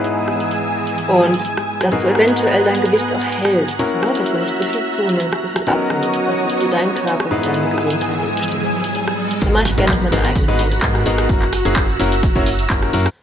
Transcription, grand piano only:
X:1
M:4/4
L:1/16
Q:"Swing 16ths" 1/4=128
K:G#m
V:1 name="Grand piano"
[G,,B,DEGB]16 | [G,,B,DFGA]16 | [A,CEFA]16 | [F,B,CDFA]12- [F,B,CDFA]2 [G,,B,DEGB]2- |
[G,,B,DEGB]16 | [G,,B,DFGA] z2 [G,,B,DFGA]2 z [G,,B,DFGA] z2 [G,,B,DFGB] z2 [G,,B,DFGA]2 [B,DFGA]2 | [A,CEFA] z2 [A,CEFG]2 z [A,CEFA] z2 [A,CEFc] z2 [A,CEFA]2 [A,CEFA]2 |]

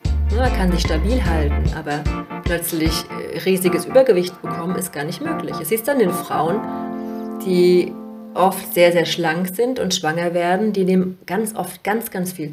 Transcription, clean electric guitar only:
X:1
M:4/4
L:1/16
Q:"Swing 16ths" 1/4=75
K:F
V:1 name="Clean electric guitar"
z2 [A,CFA] [A,CFA] z2 [A,CFA] [A,CFA] z2 [F,B,DA] [F,B,DA] z2 [F,B,DA] [F,B,DA] | z2 [E,B,CG] [E,B,CG] z2 [E,B,CG] [E,B,CG] z2 [F,B,DG] [F,B,DG] z2 [F,B,DG] [F,B,DG] | [A,CFA]16 |]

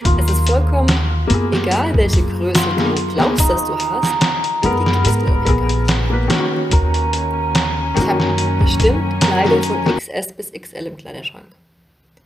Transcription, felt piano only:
X:1
M:4/4
L:1/16
Q:"Swing 16ths" 1/4=72
K:Abdor
V:1 name="Felt piano"
[B,CA]6 [B,CA]6- [B,CA] [B,CA] z [B,CA] | z6 [A,CB]2 [A,CB]2 [CAB]3 [B,Cc] [E,B,DG]2- | [E,B,DG]6 [E,B,DG]6- [E,B,DG] [E,B,DG] z [E,B,DG] |]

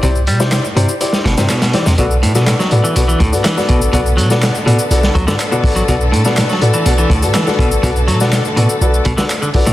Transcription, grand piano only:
X:1
M:4/4
L:1/16
Q:1/4=123
K:Bphr
V:1 name="Grand piano"
[EGcd] z2 [EGcd]2 z [EGcd] z [EGcd]2 z [EGcd] z2 [EGcd] z | [FABd] z2 [FABd]2 z [FABd] z [FABd]2 z [FABd] z [FABd]3 | [FABd] z2 [FABd]2 z [FABd] z [FABd]2 z [FABd] z [FABd]3 | [FABd] z2 [FABd]2 z [FABd] z [FABd]2 z [FABd] z [FABd]3 |
[FABd] z2 [FABd]2 z [FABd] z [FABd]2 z [FABd] z2 [FABd] z |]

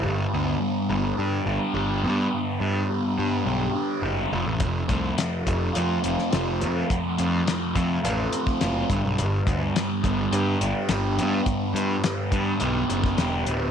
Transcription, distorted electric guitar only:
X:1
M:4/4
L:1/8
Q:1/4=105
K:G
V:1 name="Distorted electric guitar"
G,, B, G, B, G D G B, | G,, B, G, B, G D G =F,, | =F,, A, =F, A, =F C F A, | =F,, A, =F, A, =F C F G,, |
G,, B, G, B, G D G B, | G,, B, G, B, G D G B, |]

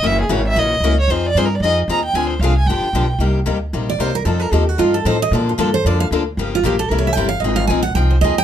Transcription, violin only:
X:1
M:4/4
L:1/16
Q:"Swing" 1/4=227
K:Cm
V:1 name="Violin"
=e2 ^G2 ^c2 e2 ^d6 c2 | c2 d2 (3c2 B2 d2 e2 z2 b2 g2 | a2 c2 f2 a2 g6- g z | z16 |
z16 | z16 | z16 | z16 |]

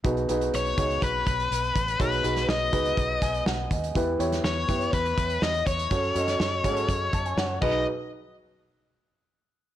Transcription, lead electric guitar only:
X:1
M:4/4
L:1/8
Q:1/4=123
K:Bmix
V:1 name="Lead electric guitar"
z2 c2 B4 | B2 d4 z2 | z2 c2 B2 d c- | c6- c d |
z8 |]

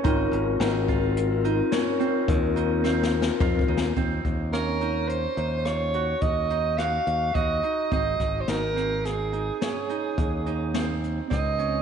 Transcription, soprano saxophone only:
X:1
M:7/4
L:1/16
Q:1/4=106
K:Ebdor
V:1 name="Soprano saxophone"
z24 z4 | z4 B4 c4 d4 e4 f4 e4 | e3- e/2 c/2 B4 A12- A2 z2 e4 |]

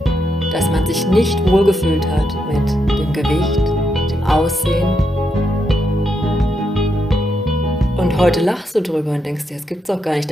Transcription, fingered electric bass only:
X:1
M:4/4
L:1/16
Q:1/4=85
K:G#phr
V:1 name="Fingered electric bass" clef=bass
E,,3 F,,2 z E,,4 E,,4 C,,2- | C,,2 C,,2 G,,,2 E,,,4 G,,,2 F,,,2 G,,,2 | G,,,3 A,,,2 z G,,,2 G,,2 D,,2 B,,,2 A,,, z |]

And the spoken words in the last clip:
dass man sich nicht wohlgefühlt hat mit dem Gewicht, dem Aussehen. Und heute lachst du drüber und denkst dir, das gibt's doch gar nicht.